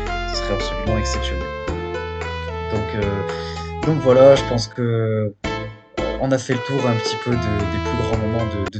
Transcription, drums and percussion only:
0.06 high bongo, maracas
0.33 high bongo, maracas
0.60 high bongo, claves, maracas
0.87 high bongo, maracas
1.14 high bongo, claves, maracas
1.41 high bongo
1.68 high bongo, low bongo, maracas
1.95 maracas
2.21 high bongo, claves, maracas
2.75 high bongo, maracas
3.02 claves, maracas
3.29 high bongo, maracas
3.56 maracas
3.82 high bongo, low bongo, claves, maracas
4.10 maracas
4.36 low bongo, claves, maracas
5.44 low bongo, claves, maracas
5.98 low bongo, claves, maracas
6.51 high bongo, claves, maracas
6.79 maracas
7.05 high bongo, maracas
7.32 claves, maracas
7.59 high bongo, maracas
8.13 high bongo, low bongo, claves, maracas
8.40 maracas

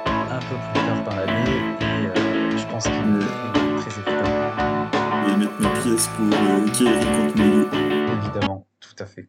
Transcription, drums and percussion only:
0.06 kick, ride
0.41 ride
0.75 snare, ride
1.11 ride
1.46 kick, ride
1.81 kick, ride
2.16 snare, ride
2.51 ride
2.85 kick, ride
3.21 ride
3.55 snare, ride
3.90 ride
4.08 snare
4.24 kick, ride
4.59 kick, ride
4.93 snare, ride
5.28 ride
5.63 kick, ride
5.98 ride
6.32 snare, ride
6.67 ride
6.84 snare
7.02 kick, ride
7.37 kick, ride
7.72 snare
8.07 mid tom
8.25 floor tom
8.41 kick, crash

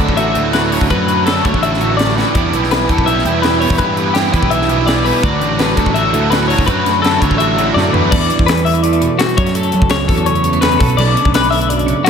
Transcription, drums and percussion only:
0.09 kick
0.17 closed hi-hat
0.35 closed hi-hat
0.53 snare, closed hi-hat
0.72 open hi-hat
0.81 kick
0.90 kick, closed hi-hat
1.08 closed hi-hat
1.27 snare, closed hi-hat
1.45 kick, closed hi-hat
1.54 kick
1.63 closed hi-hat
1.74 snare
1.81 closed hi-hat
1.99 snare, closed hi-hat
2.09 snare
2.19 snare
2.35 kick, closed hi-hat
2.53 closed hi-hat
2.64 snare
2.71 snare, closed hi-hat
2.89 kick, closed hi-hat
2.98 kick
3.08 closed hi-hat
3.19 snare
3.26 closed hi-hat
3.43 snare, closed hi-hat
3.62 open hi-hat
3.70 kick
3.78 kick, closed hi-hat
3.97 closed hi-hat
4.15 snare, closed hi-hat
4.26 snare
4.34 kick, closed hi-hat
4.43 kick
4.51 closed hi-hat
4.62 snare
4.69 closed hi-hat
4.88 snare, closed hi-hat
5.06 open hi-hat
5.23 kick, closed hi-hat
5.41 closed hi-hat
5.59 snare, closed hi-hat
5.77 kick, closed hi-hat
5.86 kick
5.96 closed hi-hat
6.14 closed hi-hat
6.32 snare, closed hi-hat
6.50 open hi-hat
6.58 kick
6.68 kick, closed hi-hat
6.86 snare, closed hi-hat
7.04 snare, closed hi-hat
7.22 kick, closed hi-hat
7.31 kick
7.40 closed hi-hat
7.58 closed hi-hat
7.78 snare
7.94 floor tom
8.12 kick, crash
8.30 closed hi-hat
8.39 kick
8.48 snare, closed hi-hat
8.57 closed hi-hat
8.66 open hi-hat
8.75 closed hi-hat
8.84 closed hi-hat
8.93 closed hi-hat
9.02 closed hi-hat
9.19 snare, closed hi-hat
9.29 closed hi-hat
9.38 kick, closed hi-hat
9.47 snare, closed hi-hat
9.55 closed hi-hat
9.63 closed hi-hat
9.72 closed hi-hat
9.82 kick
9.90 snare, closed hi-hat
10.09 kick, open hi-hat
10.17 closed hi-hat
10.26 closed hi-hat
10.35 closed hi-hat
10.44 closed hi-hat
10.53 closed hi-hat
10.62 snare, closed hi-hat
10.71 closed hi-hat
10.80 kick, open hi-hat
10.90 closed hi-hat
10.98 crash
11.17 closed hi-hat
11.25 kick
11.34 snare, closed hi-hat
11.44 closed hi-hat
11.52 open hi-hat
11.62 closed hi-hat
11.70 closed hi-hat
11.79 closed hi-hat
11.88 closed hi-hat

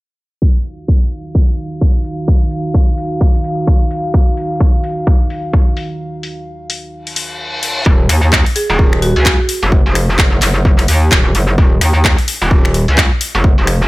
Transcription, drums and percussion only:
0.42 kick
0.65 open hi-hat
0.88 kick
1.12 open hi-hat
1.35 kick
1.58 open hi-hat
1.81 kick
2.05 open hi-hat
2.28 kick
2.51 open hi-hat
2.74 kick
2.98 open hi-hat
3.21 kick
3.35 open hi-hat
3.44 open hi-hat
3.67 kick
3.91 open hi-hat
4.14 kick
4.37 open hi-hat
4.60 kick
4.84 open hi-hat
5.07 kick
5.30 open hi-hat
5.53 kick
5.77 open hi-hat
6.23 open hi-hat
6.70 open hi-hat
7.07 open hi-hat
7.16 open hi-hat
7.63 open hi-hat
7.86 kick
8.09 finger snap, open hi-hat
8.33 kick, clap
8.46 open hi-hat
8.56 open hi-hat
8.79 kick
8.93 finger snap
9.02 open hi-hat
9.26 kick, clap
9.49 open hi-hat
9.72 kick
9.95 finger snap, open hi-hat
10.19 kick, clap
10.42 clap, open hi-hat
10.65 kick
10.79 finger snap, open hi-hat
10.88 open hi-hat
11.12 kick, clap
11.35 open hi-hat
11.58 kick
11.81 finger snap, open hi-hat
12.05 kick, clap
12.18 open hi-hat
12.28 open hi-hat
12.51 kick
12.65 finger snap
12.74 open hi-hat
12.98 kick, clap
13.21 open hi-hat
13.44 kick
13.67 finger snap, open hi-hat

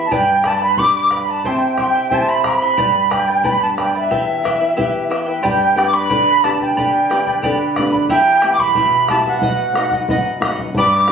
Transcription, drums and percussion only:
0.12 bombo low
0.44 bombo rim, bombo low
0.77 bombo low
1.11 bombo rim, bombo low
1.44 bombo low
1.78 bombo rim, bombo low
2.11 bombo low
2.44 bombo rim, bombo low
2.78 bombo low
3.11 bombo rim, bombo low
3.44 bombo low
3.78 bombo rim, bombo low
4.11 bombo low
4.45 bombo rim, bombo low
4.79 bombo low
5.12 bombo rim
5.45 bombo low
5.79 bombo rim
6.11 bombo low
6.44 bombo rim, bombo low
6.61 bombo low
6.78 bombo low
7.11 bombo rim
7.27 bombo low
7.43 bombo low
7.76 bombo rim, bombo low
7.93 bombo low
8.09 bombo low
8.42 bombo rim
8.59 bombo low
8.75 bombo low
9.09 bombo rim, bombo low
9.25 bombo low
9.42 bombo low
9.75 bombo rim
9.91 bombo low
10.09 bombo low
10.42 bombo rim, bombo low
10.58 bombo low
10.75 bombo low
11.08 bombo rim

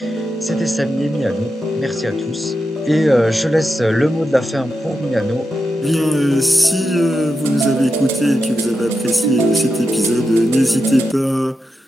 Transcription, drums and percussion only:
7.46 maracas
7.62 maracas
7.93 maracas
8.09 maracas
8.43 maracas
8.58 maracas
8.91 maracas
9.08 maracas
9.40 maracas
9.56 maracas
9.88 maracas
10.04 maracas
10.36 maracas
10.53 maracas
10.84 maracas
10.99 maracas

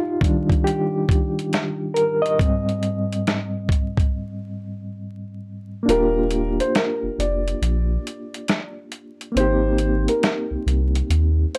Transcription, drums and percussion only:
0.21 kick, closed hi-hat
0.50 kick, closed hi-hat
0.67 closed hi-hat
1.09 kick, closed hi-hat
1.39 closed hi-hat
1.53 snare, closed hi-hat
1.96 closed hi-hat
2.26 closed hi-hat
2.39 kick, closed hi-hat
2.69 closed hi-hat
2.83 closed hi-hat
3.13 closed hi-hat
3.27 snare, closed hi-hat
3.69 kick, closed hi-hat
3.97 kick, closed hi-hat
5.89 closed hi-hat
6.31 closed hi-hat
6.60 closed hi-hat
6.75 snare, closed hi-hat
7.20 closed hi-hat
7.48 closed hi-hat
7.63 closed hi-hat
8.07 closed hi-hat
8.34 closed hi-hat
8.48 snare, closed hi-hat
8.92 closed hi-hat
9.21 closed hi-hat
9.37 closed hi-hat
9.78 closed hi-hat
10.08 closed hi-hat
10.23 snare, closed hi-hat
10.68 closed hi-hat
10.95 closed hi-hat
11.10 closed hi-hat
11.55 closed hi-hat

